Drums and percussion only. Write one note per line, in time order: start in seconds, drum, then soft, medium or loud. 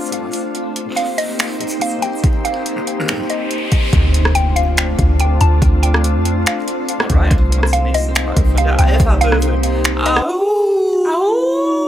0.12 closed hi-hat medium
0.33 closed hi-hat medium
0.55 closed hi-hat medium
0.76 closed hi-hat medium
0.97 closed hi-hat medium
1.18 closed hi-hat medium
1.39 finger snap loud
1.39 closed hi-hat medium
1.60 closed hi-hat medium
1.81 closed hi-hat medium
2.02 closed hi-hat medium
2.24 kick loud
2.24 closed hi-hat medium
2.45 closed hi-hat medium
2.66 closed hi-hat medium
2.87 closed hi-hat medium
3.08 finger snap loud
3.08 closed hi-hat medium
3.30 closed hi-hat medium
3.51 closed hi-hat medium
3.72 kick medium
3.72 closed hi-hat medium
3.93 kick loud
3.93 closed hi-hat medium
4.14 closed hi-hat medium
4.25 cross-stick loud
4.35 closed hi-hat medium
4.56 closed hi-hat medium
4.77 finger snap loud
4.77 closed hi-hat medium
4.99 kick loud
4.99 closed hi-hat medium
5.20 closed hi-hat medium
5.41 closed hi-hat medium
5.62 kick loud
5.62 closed hi-hat medium
5.83 closed hi-hat medium
5.94 cross-stick loud
6.04 closed hi-hat medium
6.25 closed hi-hat medium
6.46 finger snap loud
6.46 closed hi-hat medium
6.68 closed hi-hat medium
6.89 closed hi-hat medium
7.00 cross-stick loud
7.10 kick medium
7.10 closed hi-hat medium
7.31 kick loud
7.31 closed hi-hat medium
7.52 closed hi-hat medium
7.63 cross-stick medium
7.73 closed hi-hat medium
7.94 closed hi-hat medium
8.15 finger snap loud
8.15 closed hi-hat medium
8.37 kick medium
8.37 closed hi-hat medium
8.58 closed hi-hat medium
8.79 closed hi-hat medium
9.00 kick loud
9.00 closed hi-hat medium
9.21 closed hi-hat medium
9.32 cross-stick medium
9.42 closed hi-hat medium
9.63 closed hi-hat medium
9.84 finger snap loud
9.84 closed hi-hat medium
10.06 closed hi-hat medium
10.16 cross-stick medium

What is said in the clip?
sowas. das ist witzig. Alright, kommen wir zur nächsten Frage. Von der Alpha-Wölfin. Au!